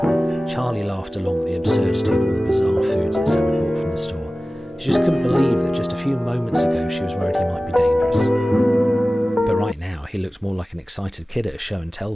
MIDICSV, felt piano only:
0, 0, Header, 1, 2, 480
1, 0, Start_track
1, 0, Key_signature, 1, "minor"
1, 0, Tempo, 810811
1, 25, Time_signature, 4, 2, 24, 8
1, 5754, End_track
2, 0, Start_track
2, 0, Title_t, "Felt piano"
2, 0, Program_c, 0, 0
2, 0, Control_c, 0, 64, 127
2, 0, Note_on_c, 0, 79, 62
2, 15, Note_on_c, 0, 52, 78
2, 26, Note_on_c, 0, 59, 59
2, 32, Control_c, 0, 64, 0
2, 33, Note_on_c, 0, 66, 67
2, 43, Note_on_c, 0, 67, 71
2, 51, Note_on_c, 0, 74, 69
2, 154, Control_c, 0, 64, 127
2, 177, Note_off_c, 0, 79, 0
2, 935, Note_off_c, 0, 52, 0
2, 940, Note_off_c, 0, 59, 0
2, 944, Note_off_c, 0, 66, 0
2, 949, Note_off_c, 0, 67, 0
2, 953, Note_off_c, 0, 74, 0
2, 975, Note_on_c, 0, 45, 68
2, 987, Note_on_c, 0, 57, 70
2, 992, Control_c, 0, 64, 0
2, 995, Note_on_c, 0, 60, 66
2, 1002, Note_on_c, 0, 67, 70
2, 1011, Note_on_c, 0, 71, 86
2, 1093, Control_c, 0, 64, 127
2, 1204, Note_off_c, 0, 45, 0
2, 1212, Note_off_c, 0, 57, 0
2, 1213, Note_on_c, 0, 45, 66
2, 1219, Note_off_c, 0, 60, 0
2, 1221, Note_on_c, 0, 57, 62
2, 1222, Note_off_c, 0, 67, 0
2, 1227, Note_off_c, 0, 71, 0
2, 1233, Note_on_c, 0, 60, 66
2, 1238, Note_on_c, 0, 67, 65
2, 1250, Note_on_c, 0, 71, 79
2, 1472, Note_off_c, 0, 67, 0
2, 1478, Note_off_c, 0, 71, 0
2, 1638, Note_on_c, 0, 72, 49
2, 1642, Note_on_c, 0, 67, 45
2, 1709, Note_off_c, 0, 72, 0
2, 1709, Note_on_c, 0, 74, 60
2, 1711, Note_off_c, 0, 67, 0
2, 1715, Note_on_c, 0, 69, 55
2, 1857, Note_off_c, 0, 74, 0
2, 1860, Note_off_c, 0, 69, 0
2, 1861, Note_on_c, 0, 76, 57
2, 1864, Note_on_c, 0, 71, 56
2, 1905, Note_off_c, 0, 45, 0
2, 1909, Note_off_c, 0, 57, 0
2, 1915, Note_off_c, 0, 60, 0
2, 1930, Note_on_c, 0, 51, 69
2, 1936, Note_on_c, 0, 58, 69
2, 1950, Note_on_c, 0, 65, 65
2, 1953, Control_c, 0, 64, 0
2, 1955, Note_on_c, 0, 66, 63
2, 1966, Note_on_c, 0, 73, 93
2, 2065, Control_c, 0, 64, 127
2, 2090, Note_off_c, 0, 76, 0
2, 2092, Note_off_c, 0, 71, 0
2, 2852, Note_off_c, 0, 51, 0
2, 2856, Note_off_c, 0, 58, 0
2, 2862, Note_off_c, 0, 65, 0
2, 2865, Note_off_c, 0, 66, 0
2, 2870, Note_off_c, 0, 73, 0
2, 2891, Note_on_c, 0, 53, 80
2, 2902, Note_on_c, 0, 60, 69
2, 2910, Note_on_c, 0, 67, 72
2, 2913, Control_c, 0, 64, 0
2, 2920, Note_on_c, 0, 68, 73
2, 2930, Note_on_c, 0, 75, 99
2, 3018, Control_c, 0, 64, 127
2, 3127, Note_off_c, 0, 53, 0
2, 3132, Note_off_c, 0, 60, 0
2, 3136, Note_off_c, 0, 67, 0
2, 3139, Note_on_c, 0, 53, 72
2, 3141, Note_off_c, 0, 68, 0
2, 3146, Note_off_c, 0, 75, 0
2, 3147, Note_on_c, 0, 60, 59
2, 3155, Note_on_c, 0, 67, 64
2, 3165, Note_on_c, 0, 68, 80
2, 3175, Note_on_c, 0, 70, 81
2, 3828, Note_off_c, 0, 53, 0
2, 3832, Note_off_c, 0, 60, 0
2, 3836, Note_off_c, 0, 67, 0
2, 3841, Note_off_c, 0, 68, 0
2, 3846, Note_off_c, 0, 70, 0
2, 3858, Note_on_c, 0, 52, 72
2, 3867, Note_on_c, 0, 59, 67
2, 3872, Control_c, 0, 64, 0
2, 3876, Note_on_c, 0, 78, 68
2, 3885, Note_on_c, 0, 67, 68
2, 3896, Note_on_c, 0, 74, 83
2, 3962, Control_c, 0, 64, 127
2, 4121, Note_off_c, 0, 74, 0
2, 4267, Note_on_c, 0, 74, 56
2, 4269, Note_on_c, 0, 69, 48
2, 4341, Note_off_c, 0, 74, 0
2, 4344, Note_off_c, 0, 69, 0
2, 4349, Note_on_c, 0, 79, 67
2, 4350, Note_on_c, 0, 74, 52
2, 4569, Note_off_c, 0, 78, 0
2, 4575, Note_off_c, 0, 79, 0
2, 4576, Note_off_c, 0, 74, 0
2, 4578, Note_on_c, 0, 78, 66
2, 4580, Note_on_c, 0, 71, 58
2, 4731, Note_off_c, 0, 78, 0
2, 4732, Note_off_c, 0, 71, 0
2, 4747, Note_on_c, 0, 76, 59
2, 4748, Note_on_c, 0, 71, 52
2, 4776, Note_off_c, 0, 52, 0
2, 4781, Note_off_c, 0, 59, 0
2, 4790, Note_off_c, 0, 67, 0
2, 4817, Note_on_c, 0, 45, 86
2, 4826, Note_on_c, 0, 57, 70
2, 4832, Control_c, 0, 64, 0
2, 4836, Note_on_c, 0, 60, 78
2, 4845, Note_off_c, 0, 71, 0
2, 4847, Note_on_c, 0, 67, 82
2, 4854, Note_on_c, 0, 71, 90
2, 4928, Control_c, 0, 64, 127
2, 4973, Note_off_c, 0, 76, 0
2, 5029, Note_off_c, 0, 45, 0
2, 5037, Note_on_c, 0, 45, 74
2, 5047, Note_on_c, 0, 55, 67
2, 5048, Note_off_c, 0, 60, 0
2, 5054, Note_off_c, 0, 57, 0
2, 5056, Note_on_c, 0, 60, 70
2, 5057, Note_off_c, 0, 67, 0
2, 5065, Note_on_c, 0, 67, 62
2, 5068, Note_off_c, 0, 71, 0
2, 5075, Note_on_c, 0, 59, 72
2, 5737, Note_off_c, 0, 45, 0
2, 5742, Note_off_c, 0, 55, 0
2, 5747, Note_off_c, 0, 60, 0
2, 5751, Note_off_c, 0, 67, 0
2, 5754, Note_off_c, 0, 59, 0
2, 5754, End_track
0, 0, End_of_file